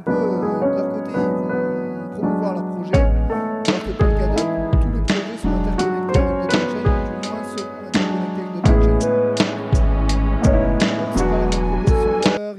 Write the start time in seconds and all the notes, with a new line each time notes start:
0.06 F#3 G#3 B3 D4 B4
0.42 G#3 G#4
0.61 C#4 C#5
1.14 F#3 G#3 B3 D4 B4
1.49 B3 B4
2.23 F#3 G#3 D4
2.93 A1 G#3 B3 C#4 C#5, kick, closed hi-hat
3.30 A3 A4
3.65 snare, closed hi-hat
3.85 G#1
3.99 G#1 G#3 G#4, kick
4.30 D#4
4.36 E3 E4, closed hi-hat
4.57 G#1
4.73 G#1, kick
5.08 snare, closed hi-hat
5.43 E1 F#3 G#3 D4
5.78 F#3 F#4, closed hi-hat
6.09 C5
6.14 C#4 C#5, kick, closed hi-hat
6.49 B3 B4, closed hi-hat
6.54 snare
6.85 G#3 G#4, kick
7.23 closed hi-hat
7.58 closed hi-hat
7.94 F#3 G#3 D4, snare, closed hi-hat
8.64 A1 A2 E3 G#3 B3 C#4 G#4, kick, closed hi-hat
8.69 E4
9.01 B4, shaker
9.37 snare, closed hi-hat
9.72 G#1, kick, shaker
10.09 closed hi-hat
10.42 F#1 A2 G#3 B3 C#4 C#5, kick, shaker
10.47 D#4
10.53 E4
10.80 snare, closed hi-hat
11.14 E1 E2 E3 F#3 B3 D4 F#4 G#5, shaker
11.20 F#4
11.52 closed hi-hat
11.87 A4, kick, shaker
12.23 B4, snare, closed hi-hat